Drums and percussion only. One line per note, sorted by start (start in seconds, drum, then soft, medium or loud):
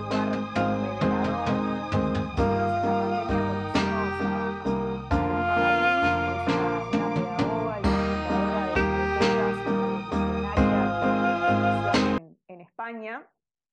0.11 snare medium
0.33 high tom soft
0.56 high tom medium
1.01 mid tom medium
1.24 mid tom medium
1.46 mid tom medium
1.92 floor tom medium
2.15 floor tom medium
2.37 kick loud
2.37 closed hi-hat medium
2.83 closed hi-hat soft
3.28 kick medium
3.28 closed hi-hat medium
3.74 snare loud
3.74 closed hi-hat medium
4.21 closed hi-hat soft
4.66 closed hi-hat medium
5.11 kick loud
5.11 closed hi-hat medium
5.57 closed hi-hat soft
6.02 snare soft
6.02 closed hi-hat medium
6.48 snare medium
6.93 high tom medium
7.16 mid tom medium
7.39 mid tom medium
7.84 kick loud
7.84 crash medium
8.30 closed hi-hat medium
8.75 kick medium
8.75 closed hi-hat medium
9.20 snare loud
9.20 closed hi-hat medium
9.67 closed hi-hat soft
10.11 closed hi-hat medium
10.56 kick loud
10.56 closed hi-hat loud
11.02 closed hi-hat soft
11.47 closed hi-hat medium
11.92 snare loud
11.92 closed hi-hat medium